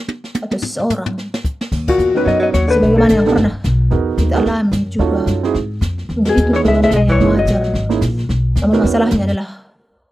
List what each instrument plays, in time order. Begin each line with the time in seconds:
0.08 high tom
0.24 snare
0.35 hi-hat pedal, high tom
0.51 high tom
0.62 floor tom
0.79 floor tom
0.90 floor tom, hi-hat pedal
1.06 floor tom
1.18 snare
1.34 snare
1.44 kick, hi-hat pedal
1.61 snare
1.72 upright bass D#2, brush sweep, kick, snare, crash
1.88 tenor saxophone A#2, hollow-body jazz guitar F#4, kick, ride
1.98 upright bass E2, hi-hat pedal
2.14 tenor saxophone D#3, grand piano B3 C#4 D#4 F#4 A#4, hollow-body jazz guitar B4, snare
2.25 upright bass F#2, tenor saxophone F#3, hollow-body jazz guitar D#5, brush sweep, snare
2.40 tenor saxophone F#3, hollow-body jazz guitar D#5
2.52 upright bass D#2, tenor saxophone F#3, hollow-body jazz guitar C#5, snare, hi-hat pedal
2.68 tenor saxophone D3, hollow-body jazz guitar B4, snare
2.82 upright bass B1, brush sweep, snare
2.95 tenor saxophone D3, hollow-body jazz guitar A4
3.09 upright bass A1, snare, hi-hat pedal
3.18 snare
3.25 grand piano B3 D4 D#4 G4 A4, snare
3.28 snare
3.36 upright bass G1, brush sweep, snare
3.52 muted upright bass stroke
3.64 upright bass B1, snare, hi-hat pedal
3.90 upright bass E2, grand piano B3 D#4 F#4 G#4 A#4, brush sweep, snare
4.18 upright bass D#2, snare, hi-hat pedal
4.34 grand piano B3 D#4 F#4 G#4 A#4, snare
4.45 upright bass E2, brush sweep, snare
4.72 upright bass F#2, snare, hi-hat pedal
4.99 upright bass D#2, grand piano C#4 D#4 F4 F#4 A4, brush sweep, snare
5.26 upright bass F#2, snare, hi-hat pedal
5.43 grand piano C4 D#4 E4 F#4 G#4, snare
5.54 upright bass G#2, brush sweep, snare
5.81 upright bass F2, snare, hi-hat pedal
5.98 snare
6.09 upright bass E2, brush sweep, snare
6.25 tenor saxophone B2, snare, ride
6.29 hollow-body jazz guitar G#4
6.37 upright bass D#2, hi-hat pedal
6.53 tenor saxophone E3, grand piano B3 C#4 D#4 E4 G#4, hollow-body jazz guitar C#5, snare
6.64 upright bass C#2, tenor saxophone G#3, hollow-body jazz guitar E5, brush sweep, snare
6.73 snare
6.82 tenor saxophone G#3, hollow-body jazz guitar E5, snare
6.91 upright bass B1, tenor saxophone G#3, snare, hi-hat pedal
6.96 hollow-body jazz guitar D#5
7.08 tenor saxophone E3, hollow-body jazz guitar C#5, kick, snare
7.18 upright bass F#1, grand piano A#3 C#4 D#4 E4 G#4, brush sweep, snare
7.37 tenor saxophone F#3, hollow-body jazz guitar D#5
7.45 upright bass A#1, snare, hi-hat pedal
7.63 snare
7.74 upright bass G#1, brush sweep, snare
7.89 grand piano A#3 C#4 D#4 E4 G#4, snare
8.01 upright bass A#1, snare, hi-hat pedal
8.18 snare
8.29 upright bass B1, brush sweep, snare
8.56 upright bass D#2, snare, hi-hat pedal
8.73 grand piano B3 C#4 D#4 F#4 A#4, snare
8.83 upright bass E2, brush sweep, snare
9.10 upright bass F#2, snare, hi-hat pedal
9.28 snare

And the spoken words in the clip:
atau seseorang. Sebagaimana yang pernah kita alami juga, mungkin itu fenomena yang wajar. Namun masalahnya adalah